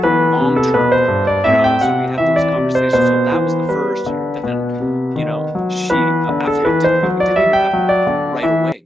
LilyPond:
<<
  \new Staff \with { instrumentName = "Grand piano" } { \time 4/4 \key e \minor \tempo 4 = 82 b'8. a'16 b'16 c''8 d''16 e''16 g''16 fis''8 e''16 d''8 c''16 | c''4 b'2~ b'8 r8 | b'8. a'16 b'16 c''8 d''16 e''16 g''8 d''8. e''8 | }
  \new Staff \with { instrumentName = "Grand piano" } { \clef bass \time 4/4 \key e \minor << { b2 c'2 | b2 b2 | b1 | } \\ { e8 c8 b,8 g,8 a,8 c8 e8 c8 | b,8 e8 g8 d8 b,8 c8 dis8 fis8 | e8 d8 e8 fis8 g8 fis8 d8 e8 | } >> }
>>